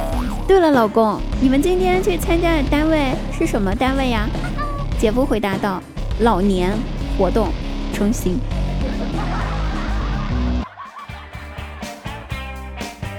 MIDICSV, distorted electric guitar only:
0, 0, Header, 1, 2, 480
1, 0, Start_track
1, 0, Key_signature, 4, "minor"
1, 0, Tempo, 598802
1, 1061, Time_signature, 4, 2, 24, 8
1, 8529, End_track
2, 0, Start_track
2, 0, Title_t, "Distorted electric guitar"
2, 0, Program_c, 0, 30
2, 0, Note_on_c, 0, 37, 67
2, 0, Note_on_c, 0, 44, 72
2, 97, Note_off_c, 0, 37, 0
2, 100, Note_on_c, 0, 40, 95
2, 101, Note_off_c, 0, 44, 0
2, 106, Note_on_c, 0, 47, 101
2, 213, Note_off_c, 0, 40, 0
2, 216, Note_off_c, 0, 47, 0
2, 221, Note_on_c, 0, 37, 69
2, 225, Note_on_c, 0, 44, 73
2, 413, Note_off_c, 0, 37, 0
2, 415, Note_off_c, 0, 44, 0
2, 950, Note_on_c, 0, 37, 70
2, 953, Note_on_c, 0, 44, 74
2, 1059, Note_off_c, 0, 37, 0
2, 1062, Note_off_c, 0, 44, 0
2, 1069, Note_on_c, 0, 37, 83
2, 1072, Note_on_c, 0, 44, 102
2, 1170, Note_off_c, 0, 37, 0
2, 1173, Note_off_c, 0, 44, 0
2, 1179, Note_on_c, 0, 37, 71
2, 1183, Note_on_c, 0, 44, 71
2, 1298, Note_off_c, 0, 37, 0
2, 1300, Note_off_c, 0, 44, 0
2, 1307, Note_on_c, 0, 37, 74
2, 1309, Note_on_c, 0, 44, 79
2, 1421, Note_off_c, 0, 37, 0
2, 1425, Note_off_c, 0, 44, 0
2, 1430, Note_on_c, 0, 37, 59
2, 1435, Note_on_c, 0, 44, 68
2, 1538, Note_off_c, 0, 37, 0
2, 1542, Note_off_c, 0, 44, 0
2, 1547, Note_on_c, 0, 37, 67
2, 1552, Note_on_c, 0, 44, 69
2, 1665, Note_off_c, 0, 37, 0
2, 1667, Note_off_c, 0, 44, 0
2, 1676, Note_on_c, 0, 37, 69
2, 1680, Note_on_c, 0, 44, 68
2, 1789, Note_off_c, 0, 37, 0
2, 1791, Note_off_c, 0, 44, 0
2, 1795, Note_on_c, 0, 42, 84
2, 1797, Note_on_c, 0, 49, 92
2, 1802, Note_on_c, 0, 54, 103
2, 2141, Note_off_c, 0, 42, 0
2, 2142, Note_off_c, 0, 49, 0
2, 2145, Note_off_c, 0, 54, 0
2, 2157, Note_on_c, 0, 40, 92
2, 2163, Note_on_c, 0, 47, 105
2, 2262, Note_off_c, 0, 40, 0
2, 2265, Note_off_c, 0, 47, 0
2, 2270, Note_on_c, 0, 37, 88
2, 2272, Note_on_c, 0, 44, 95
2, 2275, Note_on_c, 0, 49, 109
2, 2499, Note_off_c, 0, 37, 0
2, 2500, Note_off_c, 0, 44, 0
2, 2501, Note_off_c, 0, 49, 0
2, 2511, Note_on_c, 0, 37, 60
2, 2517, Note_on_c, 0, 44, 80
2, 2698, Note_off_c, 0, 37, 0
2, 2702, Note_off_c, 0, 44, 0
2, 2758, Note_on_c, 0, 37, 67
2, 2760, Note_on_c, 0, 44, 69
2, 2942, Note_off_c, 0, 37, 0
2, 2943, Note_off_c, 0, 44, 0
2, 3110, Note_on_c, 0, 42, 89
2, 3115, Note_on_c, 0, 49, 104
2, 3219, Note_off_c, 0, 42, 0
2, 3221, Note_off_c, 0, 49, 0
2, 3231, Note_on_c, 0, 37, 69
2, 3236, Note_on_c, 0, 44, 74
2, 3339, Note_off_c, 0, 37, 0
2, 3344, Note_off_c, 0, 44, 0
2, 3349, Note_on_c, 0, 37, 81
2, 3354, Note_on_c, 0, 44, 89
2, 3359, Note_on_c, 0, 49, 96
2, 3578, Note_off_c, 0, 37, 0
2, 3580, Note_off_c, 0, 44, 0
2, 3583, Note_off_c, 0, 49, 0
2, 3591, Note_on_c, 0, 37, 63
2, 3593, Note_on_c, 0, 44, 72
2, 3778, Note_off_c, 0, 37, 0
2, 3779, Note_off_c, 0, 44, 0
2, 3833, Note_on_c, 0, 37, 68
2, 3836, Note_on_c, 0, 44, 74
2, 3947, Note_off_c, 0, 37, 0
2, 3949, Note_off_c, 0, 44, 0
2, 3950, Note_on_c, 0, 40, 93
2, 3956, Note_on_c, 0, 47, 105
2, 4058, Note_off_c, 0, 40, 0
2, 4062, Note_off_c, 0, 47, 0
2, 4068, Note_on_c, 0, 37, 65
2, 4072, Note_on_c, 0, 44, 79
2, 4257, Note_off_c, 0, 37, 0
2, 4259, Note_off_c, 0, 44, 0
2, 4785, Note_on_c, 0, 37, 66
2, 4790, Note_on_c, 0, 44, 70
2, 4889, Note_off_c, 0, 44, 0
2, 4891, Note_off_c, 0, 37, 0
2, 4899, Note_on_c, 0, 44, 108
2, 4900, Note_on_c, 0, 37, 97
2, 5013, Note_off_c, 0, 37, 0
2, 5013, Note_off_c, 0, 44, 0
2, 5028, Note_on_c, 0, 37, 64
2, 5030, Note_on_c, 0, 44, 70
2, 5137, Note_off_c, 0, 37, 0
2, 5138, Note_off_c, 0, 44, 0
2, 5147, Note_on_c, 0, 37, 68
2, 5148, Note_on_c, 0, 44, 77
2, 5254, Note_off_c, 0, 37, 0
2, 5258, Note_off_c, 0, 44, 0
2, 5264, Note_on_c, 0, 37, 62
2, 5268, Note_on_c, 0, 44, 73
2, 5370, Note_off_c, 0, 37, 0
2, 5374, Note_off_c, 0, 44, 0
2, 5380, Note_on_c, 0, 37, 66
2, 5383, Note_on_c, 0, 44, 72
2, 5489, Note_off_c, 0, 37, 0
2, 5493, Note_off_c, 0, 44, 0
2, 5499, Note_on_c, 0, 37, 73
2, 5503, Note_on_c, 0, 44, 75
2, 5614, Note_off_c, 0, 37, 0
2, 5616, Note_off_c, 0, 44, 0
2, 5617, Note_on_c, 0, 42, 90
2, 5619, Note_on_c, 0, 49, 89
2, 5624, Note_on_c, 0, 54, 103
2, 5971, Note_off_c, 0, 42, 0
2, 5973, Note_off_c, 0, 49, 0
2, 5974, Note_on_c, 0, 40, 98
2, 5975, Note_off_c, 0, 54, 0
2, 5980, Note_on_c, 0, 47, 104
2, 6090, Note_off_c, 0, 40, 0
2, 6093, Note_off_c, 0, 47, 0
2, 6104, Note_on_c, 0, 37, 92
2, 6110, Note_on_c, 0, 44, 90
2, 6112, Note_on_c, 0, 49, 105
2, 6334, Note_off_c, 0, 37, 0
2, 6338, Note_off_c, 0, 44, 0
2, 6339, Note_off_c, 0, 49, 0
2, 6343, Note_on_c, 0, 37, 64
2, 6347, Note_on_c, 0, 44, 70
2, 6534, Note_off_c, 0, 37, 0
2, 6536, Note_off_c, 0, 44, 0
2, 6580, Note_on_c, 0, 37, 64
2, 6585, Note_on_c, 0, 44, 74
2, 6773, Note_off_c, 0, 37, 0
2, 6775, Note_off_c, 0, 44, 0
2, 6818, Note_on_c, 0, 42, 84
2, 6824, Note_on_c, 0, 54, 104
2, 6825, Note_on_c, 0, 49, 90
2, 7051, Note_off_c, 0, 42, 0
2, 7054, Note_off_c, 0, 49, 0
2, 7054, Note_on_c, 0, 37, 94
2, 7055, Note_off_c, 0, 54, 0
2, 7058, Note_on_c, 0, 44, 99
2, 7063, Note_on_c, 0, 49, 102
2, 7290, Note_off_c, 0, 37, 0
2, 7292, Note_off_c, 0, 44, 0
2, 7295, Note_off_c, 0, 49, 0
2, 7299, Note_on_c, 0, 40, 94
2, 7303, Note_on_c, 0, 47, 89
2, 7309, Note_on_c, 0, 52, 105
2, 7533, Note_off_c, 0, 40, 0
2, 7535, Note_off_c, 0, 47, 0
2, 7538, Note_off_c, 0, 52, 0
2, 7545, Note_on_c, 0, 44, 89
2, 7546, Note_on_c, 0, 51, 97
2, 7548, Note_on_c, 0, 56, 94
2, 7776, Note_off_c, 0, 44, 0
2, 7777, Note_off_c, 0, 51, 0
2, 7777, Note_off_c, 0, 56, 0
2, 7784, Note_on_c, 0, 37, 94
2, 7791, Note_on_c, 0, 44, 102
2, 7896, Note_off_c, 0, 37, 0
2, 7899, Note_off_c, 0, 44, 0
2, 7908, Note_on_c, 0, 44, 94
2, 7910, Note_on_c, 0, 51, 101
2, 8018, Note_off_c, 0, 44, 0
2, 8019, Note_off_c, 0, 51, 0
2, 8024, Note_on_c, 0, 43, 84
2, 8025, Note_on_c, 0, 50, 108
2, 8136, Note_off_c, 0, 43, 0
2, 8136, Note_off_c, 0, 50, 0
2, 8140, Note_on_c, 0, 37, 85
2, 8145, Note_on_c, 0, 44, 93
2, 8254, Note_off_c, 0, 37, 0
2, 8257, Note_off_c, 0, 44, 0
2, 8257, Note_on_c, 0, 47, 92
2, 8263, Note_on_c, 0, 54, 95
2, 8264, Note_on_c, 0, 59, 105
2, 8493, Note_off_c, 0, 47, 0
2, 8496, Note_off_c, 0, 54, 0
2, 8496, Note_off_c, 0, 59, 0
2, 8501, Note_on_c, 0, 37, 89
2, 8504, Note_on_c, 0, 44, 102
2, 8529, Note_off_c, 0, 37, 0
2, 8529, Note_off_c, 0, 44, 0
2, 8529, End_track
0, 0, End_of_file